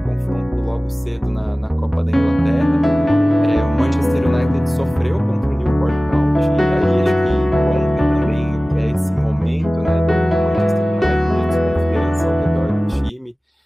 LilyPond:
<<
  \new Staff \with { instrumentName = "Grand piano" } { \time 4/4 \key b \mixolydian \tempo 4 = 128 << { <cis' cis''>2. r4 | \key e \mixolydian r8 <cis cis'>4 <d d'>8 e'8 <d d'>8 <e e'>8 <d d'>8 | <cis cis'>4 <b, b>8 <b, b>2 r8 | r8 <d d'>8 <d d'>8 <e e'>8 <fis fis'>8 <e e'>8 <fis fis'>4 |
<e e'>8 <e e'>8 <d d'>8 <d d'>2 r8 | r4 <e e'>8 <fis fis'>8 <e e'>8 <e e'>4 <fis fis'>8~ | <fis fis'>8 <e e'>4 <d d'>8 <e e'>4. r8 | } \\ { r8 <fis b cis'>8 r2. | r8 <e gis b>4. <e gis b>8 r4. | r8 <e gis b>2.~ <e gis b>8 | <fis a d'>4. r2 r8 |
<fis a d'>8 r4 <fis a d'>8 r2 | r8 <gis b e'>8 r2. | <gis b e'>4. r2 r8 | } >> }
  \new Staff \with { instrumentName = "Analog synth bass" } { \clef bass \time 4/4 \key b \mixolydian b,,4 b,,4. b,,8 cis,8 dis,8 | \key e \mixolydian e,4 e,4. gis,4 d,8 | e,4 e,4. e,8 gis,8 cis,8 | d,4 d,4. fis,4 cis,8 |
d,4 d,4. d,8 fis,8 d,8 | e,4 e,4. gis,4 d,8 | e,4 e,4. e,8 gis,8 cis,8 | }
>>